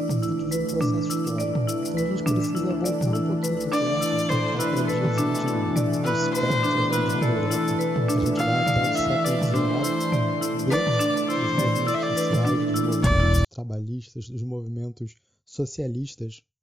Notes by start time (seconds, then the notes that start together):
Already playing: E3 A3 D4
0.09 mid tom, shaker
0.22 E4, shaker
0.51 B4, shaker
0.69 shaker
0.81 D4, mid tom, shaker
1.10 E4, shaker
1.27 shaker
1.38 D5, shaker
1.55 mid tom
1.67 E4, shaker
1.85 shaker
1.97 B4, shaker
2.26 D4, mid tom, shaker
2.44 shaker
2.55 E4, shaker
2.84 D5, shaker
3.01 mid tom, shaker
3.13 E4, shaker
3.43 B4, shaker
3.61 shaker
3.72 D4 D5, shaker
4.01 E4, shaker
4.16 B2, shaker
4.29 C5 D5, mid tom, shaker
4.58 E4 B4, shaker
4.77 shaker
4.87 A4 B4, shaker
5.05 mid tom
5.18 D4, shaker
5.35 shaker
5.46 E4, shaker
5.76 D5, mid tom, shaker
5.93 shaker
6.04 E4 B4, shaker
6.34 B4 C5, shaker
6.50 mid tom, shaker
6.63 D4, shaker
6.92 E4 B4, shaker
7.10 shaker
7.21 A4 D5, mid tom, shaker
7.50 E4, shaker
7.68 shaker
7.79 B4, shaker
7.96 mid tom
8.08 D4, shaker
8.26 shaker
8.37 E4 F5, shaker
8.66 D5, mid tom, shaker
8.84 shaker
8.96 E4 E5, shaker
9.25 B4 D5, shaker
9.42 mid tom, shaker
9.54 D4 C5, shaker
9.83 E4, shaker
10.01 shaker
10.12 D5, mid tom, shaker
10.41 E4, shaker
10.59 shaker
10.70 B4 D5, shaker
10.87 mid tom
10.99 D4, shaker
11.17 shaker
11.28 E4 C5, shaker
11.58 D5, mid tom, shaker
11.75 shaker
11.87 E4 D5, shaker
11.95 E5
12.03 D5
12.16 B4, shaker
12.33 mid tom, shaker
12.45 D4, shaker
12.74 E4, shaker
12.92 shaker
13.03 E1 D5, kick, closed hi-hat, shaker
13.20 E4
13.33 udu, shaker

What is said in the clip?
fruto de um processo histórico. Então a gente precisa voltar um pouquinho no tempo, voltar para dias onde um espectro rondava a Europa. A gente vai até o século XIX, berço dos movimentos sociais, dos movimentos trabalhistas, dos movimentos socialistas,